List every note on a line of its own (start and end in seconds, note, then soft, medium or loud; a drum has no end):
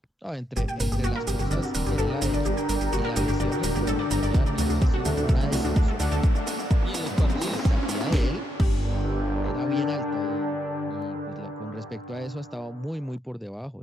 0.56 0.65 G1 medium
0.56 6.28 G2 medium
0.56 6.28 D3 medium
0.56 1.29 A#3 loud
0.56 4.31 D4 medium
0.56 0.61 G4 medium
0.56 4.31 A#4 medium
0.56 4.31 G5 medium
0.56 4.31 A#5 medium
0.56 mid tom soft
0.56 riser medium
0.56 shaker soft
0.68 0.76 G5 medium
0.68 shaker soft
0.80 0.88 G1 medium
0.80 0.88 A#4 medium
0.80 open hi-hat loud
0.80 shaker medium
0.92 1.00 G1 medium
0.92 1.00 G4 medium
0.92 mid tom soft
0.92 shaker soft
1.04 1.12 G1 loud
1.04 1.08 F#4 loud
1.04 shaker soft
1.16 1.23 A#4 loud
1.27 1.35 G1 medium
1.27 2.12 C4 loud
1.27 1.38 G4 medium
1.27 open hi-hat medium
1.27 mid tom soft
1.27 shaker medium
1.39 1.47 G1 medium
1.39 1.47 G4 medium
1.39 shaker soft
1.51 1.59 G1 loud
1.51 1.56 D5 medium
1.51 mid tom soft
1.51 shaker soft
1.63 1.71 F#4 medium
1.63 shaker soft
1.75 1.83 D1 medium
1.75 1.82 A#4 medium
1.75 open hi-hat loud
1.75 shaker medium
1.86 1.94 G1 medium
1.86 1.94 G4 medium
1.86 shaker soft
1.98 2.06 G1 loud
1.98 2.03 A4 loud
1.98 shaker soft
2.10 2.21 D5 medium
2.22 2.30 G1 medium
2.22 3.07 D4 loud
2.22 2.33 A#5 medium
2.22 open hi-hat medium
2.22 mid tom medium
2.22 shaker medium
2.34 2.42 G1 medium
2.34 2.45 D5 medium
2.34 shaker soft
2.45 2.54 G1 loud
2.45 2.50 G4 medium
2.45 mid tom medium
2.45 shaker soft
2.57 2.65 G5 medium
2.57 shaker soft
2.69 2.77 G1 loud
2.69 2.77 A#4 medium
2.69 open hi-hat loud
2.69 shaker medium
2.81 2.89 G1 medium
2.81 2.89 G4 medium
2.81 shaker soft
2.93 3.01 G1 loud
2.93 2.97 F#4 loud
2.93 shaker soft
3.04 3.12 A#4 loud
3.16 3.24 G1 medium
3.16 4.36 D4 loud
3.16 3.27 G4 medium
3.16 open hi-hat medium
3.16 mid tom medium
3.16 shaker medium
3.28 3.36 G1 medium
3.28 3.36 G4 medium
3.28 shaker soft
3.40 3.48 G1 loud
3.40 3.45 D5 medium
3.40 mid tom medium
3.40 shaker soft
3.52 3.59 F#4 medium
3.52 shaker soft
3.63 3.72 D1 medium
3.63 3.71 A#4 medium
3.63 open hi-hat loud
3.63 shaker medium
3.75 3.83 G1 medium
3.75 3.83 G4 medium
3.75 mid tom medium
3.75 shaker soft
3.87 3.95 G1 loud
3.87 3.92 A4 loud
3.87 shaker soft
3.99 4.10 D5 medium
4.11 4.19 G1 medium
4.11 4.22 A#5 medium
4.11 open hi-hat medium
4.11 mid tom medium
4.11 shaker medium
4.23 4.31 G1 medium
4.23 4.34 D5 medium
4.23 shaker soft
4.34 4.43 D2 loud
4.34 4.96 A3 loud
4.34 6.21 D4 medium
4.34 4.39 D4 medium
4.34 6.21 A4 medium
4.34 6.21 F#5 medium
4.34 6.21 A5 medium
4.34 kick loud
4.34 mid tom medium
4.34 shaker soft
4.46 4.54 D5 medium
4.46 shaker soft
4.58 4.66 D2 loud
4.58 4.66 F#4 medium
4.58 open hi-hat loud
4.58 mid tom medium
4.58 shaker medium
4.70 4.78 D2 medium
4.70 4.78 D4 medium
4.70 shaker soft
4.82 4.90 D2 loud
4.82 4.86 C4 loud
4.82 kick loud
4.82 mid tom medium
4.82 shaker soft
4.94 5.01 F#4 loud
5.05 5.13 D2 medium
5.05 5.90 A3 loud
5.05 5.16 D4 medium
5.05 open hi-hat medium
5.05 mid tom medium
5.05 shaker medium
5.17 5.25 D2 medium
5.17 5.25 D4 medium
5.17 shaker soft
5.29 5.37 D2 loud
5.29 5.34 A4 medium
5.29 kick loud
5.29 mid tom medium
5.29 shaker soft
5.41 5.49 C4 medium
5.41 shaker soft
5.52 5.61 C2 medium
5.52 5.60 F#4 medium
5.52 open hi-hat loud
5.52 mid tom medium
5.52 shaker medium
5.64 5.72 D2 medium
5.64 5.72 D4 medium
5.64 shaker soft
5.76 5.84 D2 loud
5.76 5.81 D4 loud
5.76 kick loud
5.76 mid tom medium
5.76 shaker soft
5.88 5.99 A4 medium
6.00 6.08 D2 medium
6.00 6.23 D4 loud
6.00 6.11 F#5 medium
6.00 open hi-hat medium
6.00 mid tom medium
6.00 shaker medium
6.12 6.20 D2 medium
6.12 6.23 A4 medium
6.12 shaker soft
6.23 kick loud
6.23 mid tom medium
6.23 shaker soft
6.35 mid tom medium
6.35 shaker soft
6.47 open hi-hat loud
6.47 mid tom medium
6.47 shaker medium
6.59 mid tom medium
6.59 shaker soft
6.71 kick loud
6.71 mid tom loud
6.71 shaker soft
6.83 mid tom medium
6.94 open hi-hat loud
6.94 mid tom loud
6.94 shaker medium
7.06 mid tom medium
7.06 shaker soft
7.18 kick loud
7.18 mid tom loud
7.18 shaker soft
7.24 mid tom medium
7.30 mid tom medium
7.30 shaker soft
7.36 mid tom medium
7.42 open hi-hat loud
7.42 mid tom loud
7.42 shaker medium
7.47 mid tom medium
7.53 mid tom medium
7.53 shaker soft
7.59 mid tom medium
7.65 kick loud
7.65 mid tom loud
7.65 shaker soft
7.71 mid tom medium
7.77 mid tom medium
7.83 mid tom medium
7.89 open hi-hat loud
7.89 mid tom loud
7.89 shaker medium
7.95 mid tom medium
8.01 mid tom loud
8.01 shaker soft
8.07 mid tom loud
8.12 8.26 G1 loud
8.12 11.61 G2 medium
8.12 11.61 D3 medium
8.12 11.61 D4 medium
8.12 8.26 D4 loud
8.12 11.61 G4 medium
8.12 8.26 G4 medium
8.12 11.61 A#4 medium
8.12 11.61 G5 medium
8.12 kick loud
8.12 snare medium
8.60 9.50 G1 medium
8.60 12.08 D4 loud
8.60 8.73 G4 loud
8.60 kick loud
8.60 crash medium